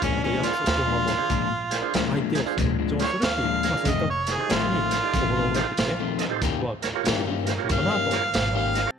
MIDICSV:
0, 0, Header, 1, 7, 480
1, 0, Start_track
1, 0, Tempo, 640342
1, 974, Time_signature, 4, 2, 24, 8
1, 6677, End_track
2, 0, Start_track
2, 0, Title_t, "Harmonica"
2, 0, Program_c, 0, 22
2, 27, Note_on_c, 0, 61, 101
2, 176, Note_off_c, 0, 61, 0
2, 181, Note_on_c, 0, 61, 95
2, 340, Note_on_c, 0, 65, 127
2, 351, Note_off_c, 0, 61, 0
2, 1748, Note_off_c, 0, 65, 0
2, 2269, Note_on_c, 0, 73, 102
2, 2417, Note_off_c, 0, 73, 0
2, 2428, Note_on_c, 0, 77, 101
2, 2920, Note_on_c, 0, 75, 85
2, 2932, Note_off_c, 0, 77, 0
2, 3063, Note_off_c, 0, 75, 0
2, 3073, Note_on_c, 0, 73, 90
2, 3237, Note_on_c, 0, 68, 88
2, 3248, Note_off_c, 0, 73, 0
2, 3389, Note_on_c, 0, 65, 116
2, 3400, Note_off_c, 0, 68, 0
2, 4792, Note_off_c, 0, 65, 0
2, 5791, Note_on_c, 0, 77, 122
2, 6403, Note_off_c, 0, 77, 0
2, 6422, Note_on_c, 0, 77, 102
2, 6677, Note_off_c, 0, 77, 0
2, 6677, End_track
3, 0, Start_track
3, 0, Title_t, "Tonewheel organ"
3, 0, Program_c, 1, 16
3, 317, Note_on_c, 1, 62, 70
3, 320, Note_on_c, 1, 65, 65
3, 324, Note_on_c, 1, 68, 60
3, 328, Note_on_c, 1, 72, 79
3, 406, Note_off_c, 1, 62, 0
3, 407, Note_off_c, 1, 65, 0
3, 409, Note_off_c, 1, 68, 0
3, 411, Note_off_c, 1, 72, 0
3, 800, Note_on_c, 1, 68, 63
3, 808, Note_on_c, 1, 72, 75
3, 844, Note_off_c, 1, 68, 0
3, 849, Note_off_c, 1, 72, 0
3, 880, Note_on_c, 1, 62, 66
3, 885, Note_on_c, 1, 65, 62
3, 887, Note_on_c, 1, 68, 63
3, 891, Note_on_c, 1, 72, 70
3, 970, Note_off_c, 1, 62, 0
3, 973, Note_off_c, 1, 65, 0
3, 974, Note_off_c, 1, 68, 0
3, 976, Note_off_c, 1, 72, 0
3, 1278, Note_on_c, 1, 68, 87
3, 1287, Note_on_c, 1, 72, 97
3, 1324, Note_off_c, 1, 68, 0
3, 1328, Note_off_c, 1, 72, 0
3, 1362, Note_on_c, 1, 62, 75
3, 1364, Note_on_c, 1, 65, 68
3, 1366, Note_on_c, 1, 68, 64
3, 1371, Note_on_c, 1, 72, 81
3, 1451, Note_off_c, 1, 62, 0
3, 1453, Note_off_c, 1, 65, 0
3, 1454, Note_off_c, 1, 68, 0
3, 1456, Note_off_c, 1, 72, 0
3, 1761, Note_on_c, 1, 68, 84
3, 1768, Note_on_c, 1, 72, 89
3, 1805, Note_off_c, 1, 68, 0
3, 1808, Note_off_c, 1, 72, 0
3, 1844, Note_on_c, 1, 62, 75
3, 1844, Note_on_c, 1, 65, 68
3, 1852, Note_on_c, 1, 68, 71
3, 1853, Note_on_c, 1, 72, 83
3, 1933, Note_off_c, 1, 62, 0
3, 1933, Note_off_c, 1, 65, 0
3, 1936, Note_off_c, 1, 68, 0
3, 1937, Note_off_c, 1, 72, 0
3, 2246, Note_on_c, 1, 62, 68
3, 2251, Note_on_c, 1, 65, 66
3, 2253, Note_on_c, 1, 68, 61
3, 2255, Note_on_c, 1, 72, 80
3, 2331, Note_off_c, 1, 62, 0
3, 2333, Note_off_c, 1, 65, 0
3, 2334, Note_off_c, 1, 68, 0
3, 2335, Note_off_c, 1, 72, 0
3, 2727, Note_on_c, 1, 68, 64
3, 2736, Note_on_c, 1, 70, 72
3, 2768, Note_off_c, 1, 68, 0
3, 2772, Note_off_c, 1, 70, 0
3, 2813, Note_on_c, 1, 62, 67
3, 2815, Note_on_c, 1, 65, 62
3, 2819, Note_on_c, 1, 68, 58
3, 2820, Note_on_c, 1, 70, 68
3, 2897, Note_off_c, 1, 62, 0
3, 2898, Note_off_c, 1, 65, 0
3, 2900, Note_off_c, 1, 68, 0
3, 2901, Note_off_c, 1, 70, 0
3, 3204, Note_on_c, 1, 69, 71
3, 3212, Note_on_c, 1, 72, 74
3, 3247, Note_off_c, 1, 69, 0
3, 3250, Note_off_c, 1, 72, 0
3, 3292, Note_on_c, 1, 63, 64
3, 3292, Note_on_c, 1, 67, 56
3, 3296, Note_on_c, 1, 69, 53
3, 3300, Note_on_c, 1, 72, 63
3, 3376, Note_off_c, 1, 63, 0
3, 3377, Note_off_c, 1, 67, 0
3, 3379, Note_off_c, 1, 69, 0
3, 3381, Note_off_c, 1, 72, 0
3, 3679, Note_on_c, 1, 69, 72
3, 3687, Note_on_c, 1, 72, 77
3, 3724, Note_off_c, 1, 69, 0
3, 3728, Note_off_c, 1, 72, 0
3, 3770, Note_on_c, 1, 63, 61
3, 3774, Note_on_c, 1, 67, 58
3, 3779, Note_on_c, 1, 69, 54
3, 3779, Note_on_c, 1, 74, 67
3, 3855, Note_off_c, 1, 63, 0
3, 3858, Note_off_c, 1, 67, 0
3, 3860, Note_off_c, 1, 69, 0
3, 3860, Note_off_c, 1, 74, 0
3, 4157, Note_on_c, 1, 63, 77
3, 4162, Note_on_c, 1, 67, 73
3, 4163, Note_on_c, 1, 69, 78
3, 4169, Note_on_c, 1, 72, 87
3, 4246, Note_off_c, 1, 63, 0
3, 4249, Note_off_c, 1, 67, 0
3, 4249, Note_off_c, 1, 69, 0
3, 4252, Note_off_c, 1, 72, 0
3, 4637, Note_on_c, 1, 69, 80
3, 4647, Note_on_c, 1, 75, 83
3, 4683, Note_off_c, 1, 69, 0
3, 4688, Note_off_c, 1, 75, 0
3, 4713, Note_on_c, 1, 63, 81
3, 4717, Note_on_c, 1, 67, 71
3, 4720, Note_on_c, 1, 69, 70
3, 4727, Note_on_c, 1, 72, 84
3, 4807, Note_off_c, 1, 63, 0
3, 4809, Note_off_c, 1, 67, 0
3, 4811, Note_off_c, 1, 69, 0
3, 4814, Note_off_c, 1, 72, 0
3, 5115, Note_on_c, 1, 70, 88
3, 5125, Note_on_c, 1, 73, 92
3, 5162, Note_off_c, 1, 70, 0
3, 5167, Note_off_c, 1, 73, 0
3, 5206, Note_on_c, 1, 65, 77
3, 5210, Note_on_c, 1, 67, 69
3, 5214, Note_on_c, 1, 70, 68
3, 5216, Note_on_c, 1, 73, 86
3, 5293, Note_off_c, 1, 65, 0
3, 5295, Note_off_c, 1, 67, 0
3, 5298, Note_off_c, 1, 70, 0
3, 5298, Note_off_c, 1, 73, 0
3, 5593, Note_on_c, 1, 70, 82
3, 5606, Note_on_c, 1, 72, 97
3, 5641, Note_off_c, 1, 70, 0
3, 5647, Note_off_c, 1, 72, 0
3, 5681, Note_on_c, 1, 65, 67
3, 5686, Note_on_c, 1, 67, 57
3, 5688, Note_on_c, 1, 70, 58
3, 5690, Note_on_c, 1, 73, 71
3, 5771, Note_off_c, 1, 65, 0
3, 5773, Note_off_c, 1, 67, 0
3, 5774, Note_off_c, 1, 70, 0
3, 5775, Note_off_c, 1, 73, 0
3, 6080, Note_on_c, 1, 65, 71
3, 6088, Note_on_c, 1, 67, 65
3, 6088, Note_on_c, 1, 70, 67
3, 6094, Note_on_c, 1, 73, 78
3, 6167, Note_off_c, 1, 65, 0
3, 6171, Note_off_c, 1, 67, 0
3, 6171, Note_off_c, 1, 70, 0
3, 6174, Note_off_c, 1, 73, 0
3, 6560, Note_on_c, 1, 70, 70
3, 6573, Note_on_c, 1, 75, 74
3, 6603, Note_off_c, 1, 70, 0
3, 6610, Note_off_c, 1, 75, 0
3, 6639, Note_on_c, 1, 65, 69
3, 6644, Note_on_c, 1, 67, 64
3, 6645, Note_on_c, 1, 70, 65
3, 6651, Note_on_c, 1, 73, 77
3, 6677, Note_off_c, 1, 65, 0
3, 6677, Note_off_c, 1, 67, 0
3, 6677, Note_off_c, 1, 70, 0
3, 6677, Note_off_c, 1, 73, 0
3, 6677, End_track
4, 0, Start_track
4, 0, Title_t, "Clean electric guitar"
4, 0, Program_c, 2, 27
4, 19, Note_on_c, 2, 46, 90
4, 24, Note_on_c, 2, 56, 92
4, 25, Note_on_c, 2, 53, 84
4, 27, Note_on_c, 2, 62, 95
4, 163, Note_off_c, 2, 62, 0
4, 168, Note_off_c, 2, 56, 0
4, 169, Note_off_c, 2, 53, 0
4, 170, Note_off_c, 2, 46, 0
4, 172, Note_on_c, 2, 62, 78
4, 177, Note_on_c, 2, 56, 68
4, 178, Note_on_c, 2, 53, 67
4, 183, Note_on_c, 2, 46, 68
4, 350, Note_off_c, 2, 62, 0
4, 353, Note_off_c, 2, 53, 0
4, 353, Note_off_c, 2, 56, 0
4, 355, Note_off_c, 2, 46, 0
4, 652, Note_on_c, 2, 62, 87
4, 653, Note_on_c, 2, 56, 85
4, 656, Note_on_c, 2, 53, 80
4, 659, Note_on_c, 2, 46, 77
4, 830, Note_off_c, 2, 56, 0
4, 830, Note_off_c, 2, 62, 0
4, 832, Note_off_c, 2, 53, 0
4, 834, Note_off_c, 2, 46, 0
4, 975, Note_on_c, 2, 46, 76
4, 981, Note_on_c, 2, 53, 91
4, 981, Note_on_c, 2, 56, 85
4, 984, Note_on_c, 2, 62, 98
4, 1124, Note_off_c, 2, 62, 0
4, 1126, Note_off_c, 2, 56, 0
4, 1129, Note_off_c, 2, 46, 0
4, 1130, Note_off_c, 2, 53, 0
4, 1460, Note_on_c, 2, 46, 86
4, 1464, Note_on_c, 2, 53, 82
4, 1465, Note_on_c, 2, 56, 90
4, 1465, Note_on_c, 2, 62, 89
4, 1605, Note_off_c, 2, 62, 0
4, 1609, Note_off_c, 2, 56, 0
4, 1612, Note_off_c, 2, 46, 0
4, 1613, Note_off_c, 2, 53, 0
4, 1614, Note_on_c, 2, 62, 80
4, 1618, Note_on_c, 2, 56, 71
4, 1621, Note_on_c, 2, 53, 64
4, 1622, Note_on_c, 2, 46, 65
4, 1791, Note_off_c, 2, 62, 0
4, 1794, Note_off_c, 2, 56, 0
4, 1795, Note_off_c, 2, 46, 0
4, 1795, Note_off_c, 2, 53, 0
4, 1937, Note_on_c, 2, 46, 91
4, 1940, Note_on_c, 2, 53, 84
4, 1942, Note_on_c, 2, 56, 85
4, 1945, Note_on_c, 2, 62, 86
4, 2079, Note_off_c, 2, 62, 0
4, 2081, Note_off_c, 2, 56, 0
4, 2083, Note_off_c, 2, 53, 0
4, 2088, Note_on_c, 2, 62, 69
4, 2090, Note_off_c, 2, 46, 0
4, 2090, Note_on_c, 2, 56, 74
4, 2092, Note_on_c, 2, 53, 66
4, 2098, Note_on_c, 2, 46, 61
4, 2268, Note_off_c, 2, 62, 0
4, 2269, Note_off_c, 2, 56, 0
4, 2270, Note_off_c, 2, 53, 0
4, 2273, Note_off_c, 2, 46, 0
4, 2571, Note_on_c, 2, 62, 88
4, 2575, Note_on_c, 2, 56, 83
4, 2577, Note_on_c, 2, 53, 78
4, 2580, Note_on_c, 2, 46, 71
4, 2750, Note_off_c, 2, 62, 0
4, 2752, Note_off_c, 2, 56, 0
4, 2753, Note_off_c, 2, 53, 0
4, 2755, Note_off_c, 2, 46, 0
4, 2892, Note_on_c, 2, 41, 83
4, 2894, Note_on_c, 2, 51, 84
4, 2898, Note_on_c, 2, 57, 86
4, 2902, Note_on_c, 2, 60, 93
4, 3041, Note_off_c, 2, 60, 0
4, 3044, Note_off_c, 2, 57, 0
4, 3048, Note_off_c, 2, 41, 0
4, 3049, Note_off_c, 2, 51, 0
4, 3378, Note_on_c, 2, 41, 82
4, 3381, Note_on_c, 2, 51, 90
4, 3383, Note_on_c, 2, 57, 96
4, 3385, Note_on_c, 2, 60, 95
4, 3525, Note_off_c, 2, 60, 0
4, 3528, Note_off_c, 2, 51, 0
4, 3528, Note_off_c, 2, 57, 0
4, 3531, Note_off_c, 2, 41, 0
4, 3534, Note_on_c, 2, 60, 77
4, 3537, Note_on_c, 2, 51, 67
4, 3537, Note_on_c, 2, 57, 71
4, 3542, Note_on_c, 2, 41, 60
4, 3711, Note_off_c, 2, 60, 0
4, 3713, Note_off_c, 2, 51, 0
4, 3713, Note_off_c, 2, 57, 0
4, 3715, Note_off_c, 2, 41, 0
4, 3862, Note_on_c, 2, 41, 78
4, 3865, Note_on_c, 2, 51, 79
4, 3868, Note_on_c, 2, 57, 88
4, 3870, Note_on_c, 2, 60, 85
4, 4004, Note_off_c, 2, 60, 0
4, 4006, Note_off_c, 2, 57, 0
4, 4010, Note_off_c, 2, 51, 0
4, 4012, Note_off_c, 2, 41, 0
4, 4013, Note_on_c, 2, 60, 74
4, 4015, Note_on_c, 2, 57, 70
4, 4019, Note_on_c, 2, 51, 69
4, 4021, Note_on_c, 2, 41, 62
4, 4191, Note_off_c, 2, 60, 0
4, 4192, Note_off_c, 2, 57, 0
4, 4194, Note_off_c, 2, 51, 0
4, 4195, Note_off_c, 2, 41, 0
4, 4496, Note_on_c, 2, 57, 86
4, 4497, Note_on_c, 2, 60, 90
4, 4502, Note_on_c, 2, 51, 77
4, 4505, Note_on_c, 2, 41, 73
4, 4672, Note_off_c, 2, 57, 0
4, 4673, Note_off_c, 2, 60, 0
4, 4675, Note_off_c, 2, 51, 0
4, 4677, Note_off_c, 2, 41, 0
4, 4820, Note_on_c, 2, 51, 87
4, 4822, Note_on_c, 2, 58, 82
4, 4826, Note_on_c, 2, 61, 89
4, 4828, Note_on_c, 2, 67, 94
4, 4965, Note_off_c, 2, 67, 0
4, 4968, Note_off_c, 2, 61, 0
4, 4971, Note_off_c, 2, 51, 0
4, 4972, Note_off_c, 2, 58, 0
4, 5299, Note_on_c, 2, 51, 79
4, 5301, Note_on_c, 2, 58, 85
4, 5307, Note_on_c, 2, 61, 93
4, 5307, Note_on_c, 2, 67, 90
4, 5441, Note_off_c, 2, 67, 0
4, 5442, Note_off_c, 2, 61, 0
4, 5447, Note_off_c, 2, 58, 0
4, 5450, Note_on_c, 2, 67, 70
4, 5451, Note_off_c, 2, 51, 0
4, 5451, Note_on_c, 2, 61, 72
4, 5456, Note_on_c, 2, 58, 68
4, 5458, Note_on_c, 2, 51, 61
4, 5629, Note_off_c, 2, 67, 0
4, 5630, Note_off_c, 2, 61, 0
4, 5632, Note_off_c, 2, 58, 0
4, 5633, Note_off_c, 2, 51, 0
4, 5781, Note_on_c, 2, 51, 85
4, 5783, Note_on_c, 2, 58, 87
4, 5785, Note_on_c, 2, 61, 93
4, 5787, Note_on_c, 2, 67, 94
4, 5919, Note_off_c, 2, 67, 0
4, 5921, Note_off_c, 2, 61, 0
4, 5926, Note_off_c, 2, 58, 0
4, 5928, Note_off_c, 2, 51, 0
4, 5928, Note_on_c, 2, 67, 78
4, 5930, Note_on_c, 2, 61, 77
4, 5935, Note_on_c, 2, 58, 70
4, 5937, Note_on_c, 2, 51, 61
4, 6107, Note_off_c, 2, 67, 0
4, 6108, Note_off_c, 2, 61, 0
4, 6111, Note_off_c, 2, 58, 0
4, 6112, Note_off_c, 2, 51, 0
4, 6412, Note_on_c, 2, 67, 102
4, 6415, Note_on_c, 2, 61, 82
4, 6416, Note_on_c, 2, 58, 78
4, 6421, Note_on_c, 2, 51, 81
4, 6589, Note_off_c, 2, 67, 0
4, 6591, Note_off_c, 2, 58, 0
4, 6591, Note_off_c, 2, 61, 0
4, 6594, Note_off_c, 2, 51, 0
4, 6677, End_track
5, 0, Start_track
5, 0, Title_t, "Upright bass"
5, 0, Program_c, 3, 32
5, 17, Note_on_c, 3, 38, 92
5, 381, Note_off_c, 3, 38, 0
5, 499, Note_on_c, 3, 39, 91
5, 863, Note_off_c, 3, 39, 0
5, 973, Note_on_c, 3, 34, 87
5, 1339, Note_off_c, 3, 34, 0
5, 1456, Note_on_c, 3, 38, 86
5, 1821, Note_off_c, 3, 38, 0
5, 1931, Note_on_c, 3, 38, 94
5, 2298, Note_off_c, 3, 38, 0
5, 2419, Note_on_c, 3, 39, 89
5, 2783, Note_off_c, 3, 39, 0
5, 2890, Note_on_c, 3, 29, 87
5, 3257, Note_off_c, 3, 29, 0
5, 3374, Note_on_c, 3, 33, 91
5, 3740, Note_off_c, 3, 33, 0
5, 3851, Note_on_c, 3, 33, 91
5, 4218, Note_off_c, 3, 33, 0
5, 4333, Note_on_c, 3, 34, 89
5, 4699, Note_off_c, 3, 34, 0
5, 4809, Note_on_c, 3, 39, 86
5, 5176, Note_off_c, 3, 39, 0
5, 5294, Note_on_c, 3, 43, 92
5, 5659, Note_off_c, 3, 43, 0
5, 5769, Note_on_c, 3, 43, 91
5, 6136, Note_off_c, 3, 43, 0
5, 6253, Note_on_c, 3, 32, 90
5, 6618, Note_off_c, 3, 32, 0
5, 6677, End_track
6, 0, Start_track
6, 0, Title_t, "Muted clean electric guitar strokes"
6, 891, Note_on_c, 9, 29, 46
6, 966, Note_off_c, 9, 29, 0
6, 1133, Note_on_c, 9, 29, 47
6, 1208, Note_off_c, 9, 29, 0
6, 2810, Note_on_c, 9, 29, 47
6, 2885, Note_off_c, 9, 29, 0
6, 3050, Note_on_c, 9, 29, 47
6, 3124, Note_off_c, 9, 29, 0
6, 4734, Note_on_c, 9, 29, 50
6, 4809, Note_off_c, 9, 29, 0
6, 4974, Note_on_c, 9, 29, 50
6, 5049, Note_off_c, 9, 29, 0
6, 6677, End_track
7, 0, Start_track
7, 0, Title_t, "Drums"
7, 15, Note_on_c, 9, 36, 99
7, 15, Note_on_c, 9, 42, 82
7, 90, Note_off_c, 9, 36, 0
7, 90, Note_off_c, 9, 42, 0
7, 325, Note_on_c, 9, 42, 60
7, 335, Note_on_c, 9, 38, 34
7, 400, Note_off_c, 9, 42, 0
7, 410, Note_off_c, 9, 38, 0
7, 494, Note_on_c, 9, 42, 79
7, 505, Note_on_c, 9, 38, 106
7, 569, Note_off_c, 9, 42, 0
7, 580, Note_off_c, 9, 38, 0
7, 805, Note_on_c, 9, 42, 56
7, 816, Note_on_c, 9, 38, 33
7, 880, Note_off_c, 9, 42, 0
7, 891, Note_off_c, 9, 38, 0
7, 973, Note_on_c, 9, 42, 74
7, 975, Note_on_c, 9, 36, 104
7, 1048, Note_off_c, 9, 42, 0
7, 1050, Note_off_c, 9, 36, 0
7, 1282, Note_on_c, 9, 42, 59
7, 1293, Note_on_c, 9, 38, 33
7, 1357, Note_off_c, 9, 42, 0
7, 1368, Note_off_c, 9, 38, 0
7, 1452, Note_on_c, 9, 42, 77
7, 1462, Note_on_c, 9, 38, 100
7, 1527, Note_off_c, 9, 42, 0
7, 1537, Note_off_c, 9, 38, 0
7, 1762, Note_on_c, 9, 42, 59
7, 1772, Note_on_c, 9, 38, 36
7, 1837, Note_off_c, 9, 42, 0
7, 1847, Note_off_c, 9, 38, 0
7, 1932, Note_on_c, 9, 36, 101
7, 1932, Note_on_c, 9, 42, 79
7, 2007, Note_off_c, 9, 36, 0
7, 2007, Note_off_c, 9, 42, 0
7, 2244, Note_on_c, 9, 42, 60
7, 2255, Note_on_c, 9, 38, 34
7, 2319, Note_off_c, 9, 42, 0
7, 2330, Note_off_c, 9, 38, 0
7, 2412, Note_on_c, 9, 42, 81
7, 2422, Note_on_c, 9, 38, 110
7, 2487, Note_off_c, 9, 42, 0
7, 2497, Note_off_c, 9, 38, 0
7, 2722, Note_on_c, 9, 42, 62
7, 2733, Note_on_c, 9, 38, 33
7, 2797, Note_off_c, 9, 42, 0
7, 2808, Note_off_c, 9, 38, 0
7, 2887, Note_on_c, 9, 42, 86
7, 2891, Note_on_c, 9, 36, 107
7, 2962, Note_off_c, 9, 42, 0
7, 2966, Note_off_c, 9, 36, 0
7, 3198, Note_on_c, 9, 42, 61
7, 3208, Note_on_c, 9, 38, 32
7, 3273, Note_off_c, 9, 42, 0
7, 3283, Note_off_c, 9, 38, 0
7, 3371, Note_on_c, 9, 42, 82
7, 3381, Note_on_c, 9, 38, 101
7, 3446, Note_off_c, 9, 42, 0
7, 3456, Note_off_c, 9, 38, 0
7, 3680, Note_on_c, 9, 42, 69
7, 3691, Note_on_c, 9, 38, 33
7, 3755, Note_off_c, 9, 42, 0
7, 3766, Note_off_c, 9, 38, 0
7, 3849, Note_on_c, 9, 42, 80
7, 3850, Note_on_c, 9, 36, 102
7, 3860, Note_on_c, 9, 38, 29
7, 3924, Note_off_c, 9, 42, 0
7, 3925, Note_off_c, 9, 36, 0
7, 3935, Note_off_c, 9, 38, 0
7, 4155, Note_on_c, 9, 42, 62
7, 4166, Note_on_c, 9, 38, 32
7, 4230, Note_off_c, 9, 42, 0
7, 4241, Note_off_c, 9, 38, 0
7, 4327, Note_on_c, 9, 42, 82
7, 4338, Note_on_c, 9, 38, 108
7, 4402, Note_off_c, 9, 42, 0
7, 4413, Note_off_c, 9, 38, 0
7, 4638, Note_on_c, 9, 42, 60
7, 4649, Note_on_c, 9, 38, 33
7, 4713, Note_off_c, 9, 42, 0
7, 4724, Note_off_c, 9, 38, 0
7, 4810, Note_on_c, 9, 36, 107
7, 4810, Note_on_c, 9, 42, 83
7, 4821, Note_on_c, 9, 38, 31
7, 4885, Note_off_c, 9, 36, 0
7, 4885, Note_off_c, 9, 42, 0
7, 4896, Note_off_c, 9, 38, 0
7, 5115, Note_on_c, 9, 42, 57
7, 5126, Note_on_c, 9, 38, 35
7, 5190, Note_off_c, 9, 42, 0
7, 5201, Note_off_c, 9, 38, 0
7, 5287, Note_on_c, 9, 42, 80
7, 5297, Note_on_c, 9, 38, 111
7, 5362, Note_off_c, 9, 42, 0
7, 5372, Note_off_c, 9, 38, 0
7, 5597, Note_on_c, 9, 42, 60
7, 5607, Note_on_c, 9, 38, 33
7, 5671, Note_off_c, 9, 42, 0
7, 5682, Note_off_c, 9, 38, 0
7, 5767, Note_on_c, 9, 42, 77
7, 5770, Note_on_c, 9, 36, 102
7, 5842, Note_off_c, 9, 42, 0
7, 5845, Note_off_c, 9, 36, 0
7, 6078, Note_on_c, 9, 42, 59
7, 6089, Note_on_c, 9, 38, 36
7, 6153, Note_off_c, 9, 42, 0
7, 6164, Note_off_c, 9, 38, 0
7, 6249, Note_on_c, 9, 42, 81
7, 6260, Note_on_c, 9, 38, 111
7, 6324, Note_off_c, 9, 42, 0
7, 6335, Note_off_c, 9, 38, 0
7, 6561, Note_on_c, 9, 42, 60
7, 6571, Note_on_c, 9, 38, 34
7, 6636, Note_off_c, 9, 42, 0
7, 6646, Note_off_c, 9, 38, 0
7, 6677, End_track
0, 0, End_of_file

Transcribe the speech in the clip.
あと約束を守る。相手を尊重するっていう、まあそういったところに心がけて、えーネットワークを広げていただければなと思います。